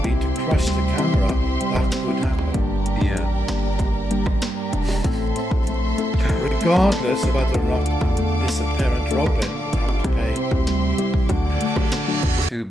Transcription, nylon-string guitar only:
X:1
M:4/4
L:1/8
Q:1/4=96
K:Gdor
V:1 name="Nylon-string guitar"
[C,E] C G, E C G, C E | [G,,D] B, G, D B, G, B, D | [A,,E] C A, E C A, C E | [D,F] D A, F D A, D F |
[C,E] C G, E D, A, D ^F |]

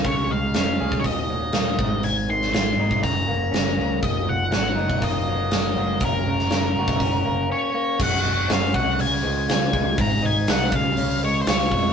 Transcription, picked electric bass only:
X:1
M:4/4
L:1/8
Q:1/4=121
K:Gblyd
V:1 name="Picked electric bass" clef=bass
D,, D,, F,,, D,, E,,,2 E,,, A,,, | A,,, A,,, A,,, A,,, G,,, G,,, G,,, D,, | G,,, G,,, A,,, G,,, G,,,2 G,,, G,,, | G,,, G,,, G,,, G,,, G,,, G,,, z2 |
G,,, G,,, G,,, C,, D,, D,, D,, D,, | A,,, A,,, C,, D,, D,,2 D,, F,, |]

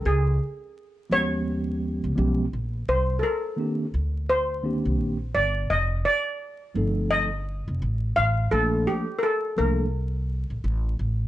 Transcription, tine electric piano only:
X:1
M:4/4
L:1/8
Q:"Swing 16ths" 1/4=85
K:Bb
V:1 name="Tine electric piano"
z3 [F,_A,_C_DG]3 [F,A,CDG] z | z2 [E,B,CDG] z2 [E,B,CDG] z2 | z3 [F,A,CEA] z4 | [F,A,B,DA] z2 [F,A,B,DA] z4 |]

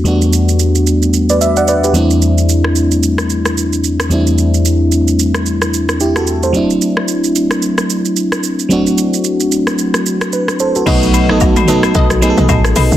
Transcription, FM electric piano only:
X:1
M:4/4
L:1/16
Q:"Swing 16ths" 1/4=111
K:Clyd
V:1 name="FM electric piano"
z8 z [Bd] e [df] [Bd] [GB]2 z | z16 | z12 [EG] [FA]2 [Ac]- | [Ac] z12 z3 |
z12 B2 [Ac] [FA]- | [FA] z12 z3 |]
V:2 name="FM electric piano"
[E,,G,A,B,DF]12- [E,,G,A,B,DF]2 [E,,G,A,CDE]2- | [E,,G,A,CDE]12- [E,,G,A,CDE]2 [E,,G,A,CDE]2- | [E,,G,A,CDE]12- [E,,G,A,CDE]2 z2 | [F,A,CDE]16 |
[F,A,CDF]16 | [F,A,B,^DF]2 z [F,A,B,DA]2 z [F,A,B,DA]3 z [F,A,B,D^GA]4- [F,A,B,DGA] z |]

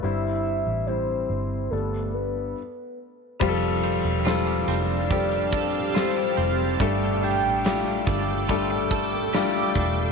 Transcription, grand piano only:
X:1
M:4/4
L:1/8
Q:1/4=71
K:Flyd
V:1 name="Grand piano"
[G,CEc]2 [G,CEc]2 [G,B,DA]2 z2 | [G,CFGA]2 [G,CFA]2 [G,CFA]2 [G,CFA]2 | [G,A,DA]2 [G,A,DF]2 [G,A,DA]2 [G,A,DF]2 |]
V:2 name="Grand piano" clef=bass
G,,3 z G,,2 z2 | z8 | G,,3 z4 z |]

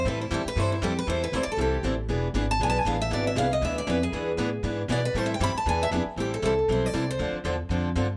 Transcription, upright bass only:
X:1
M:4/4
L:1/8
Q:"Swing" 1/4=235
K:Am
V:1 name="Upright bass" clef=bass
A,,2 ^G,, z =G,,2 F,,2 | E,,2 D,, z C,,2 A,,,2 | E,,,2 ^G,,,2 B,,,2 A,,,2 | ^G,,,2 C,,2 D,,2 F,,2 |
E,,2 A,,2 ^G,,2 B,,2 | A,,2 G,, z E,,2 F,, z | A,,,2 C,,2 B,,,2 C,,2 | D,, z E,,2 F,,2 G,,2 |]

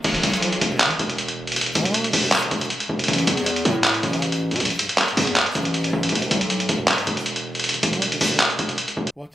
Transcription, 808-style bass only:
X:1
M:4/4
L:1/16
Q:1/4=158
K:Ador
V:1 name="808-style bass" clef=bass
E,,,2 B,,,4 E,,,2 z2 E,,,6- | E,,,2 E,,,4 E,,,4 E,,,2 z2 E,,,2 | A,,,2 E,,4 A,,4 A,,,4- A,,, C, | A,,, z4 z E,,2 z2 A,,,4 A,,,2 |
E,,,2 B,,,4 E,,,2 z2 E,,,6- | E,,,2 E,,,4 E,,,4 E,,,2 z2 E,,,2 |]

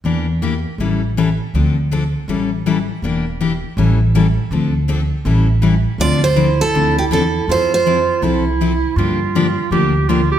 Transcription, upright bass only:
X:1
M:4/4
L:1/8
Q:"Swing" 1/4=162
K:Aphr
V:1 name="Upright bass" clef=bass
E,,4 A,,,4 | D,,4 A,,,4 | E,,,4 A,,,4 | D,,4 A,,,4 |
[K:Dm] D,,4 D,,2 E,,2 | F,,4 C,,4 | G,,4 D,,4 |]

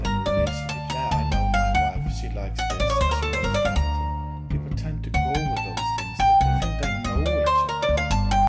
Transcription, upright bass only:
X:1
M:4/4
L:1/16
Q:1/4=141
K:Gm
V:1 name="Upright bass" clef=bass
G,,, z G,, D,,6- D,, D,,2 G,,,4 | D,, z D, A,,,6- A,,, A,,,2 D,,4 | G,,, z G,, D,,6- D,, D,,2 A,,,4 | D,, z D, A,,,6- A,,, A,,,2 C,,2 A,,,2 |
G,,, z G,, D,,6- D,, D,,2 G,,,4 |]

